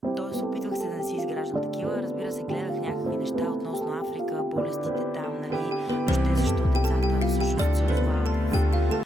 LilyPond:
<<
  \new Staff \with { instrumentName = "Kalimba" } { \time 4/4 \key c \major \tempo 4 = 159 <c' c''>8. <b b'>16 <a' a''>8. <g' g''>16 <a' a''>8 <g' g''>8 <f' f''>8 <g' g''>8 | <d' d''>8. <c' c''>16 <b b'>8. <a' a''>8. <g' g''>8 <f' f''>8 <a' a''>8 | <c' c''>8. <b b'>16 <a' a''>8. <g' g''>16 <a' a''>8 <g' g''>8 <f' f''>8 <g' g''>8 | <d' d''>8. <c' c''>16 <b b'>8. <a' a''>8. <g' g''>8 <g' g''>8 <b b'>8 |
<c' c''>8. <b b'>16 <a' a''>8. <g' g''>16 <a' a''>8 <g' g''>8 <f' f''>8 <g' g''>8 | <d' d''>8. <c' c''>16 <b b'>8. <a' a''>8. <g' g''>8 <f' f''>8 <a' a''>8 | }
  \new Staff \with { instrumentName = "Felt piano" } { \time 4/4 \key c \major <c g e' g'>8. <c g e' g'>4.~ <c g e' g'>16 r4. | <d a f' a'>8. <d a f' b'>4. r16 <d a f' a'>4 <d a f' a'>8 | <c a e' a'>8. <c a e' b'>4.~ <c a e' b'>16 r4. | <d b e' g'>8. <d b e' g'>4. r16 <d b e' g'>4 <d b e' g'>8 |
<c g e' g'>8. <c g e' g'>4.~ <c g e' g'>16 r4. | <d a f' a'>8. <d a f' b'>4. r16 <d a f' a'>4 <d a f' a'>8 | }
  \new Staff \with { instrumentName = "Ambient pad" } { \clef bass \time 4/4 \key c \major r1 | r1 | r1 | r1 |
<c g e'>1 | <d a f'>1 | }
  \new Staff \with { instrumentName = "Analog polysynth" } { \clef bass \time 4/4 \key c \major r1 | r1 | r1 | r1 |
<g, c e>4 r2. | r1 | }
  \new Staff \with { instrumentName = "808-style bass" } { \clef bass \time 4/4 \key c \major r1 | r1 | r1 | r1 |
c,4 g,16 c,16 c,2~ c,8 | d,2~ d,8 d,4 r8 | }
>>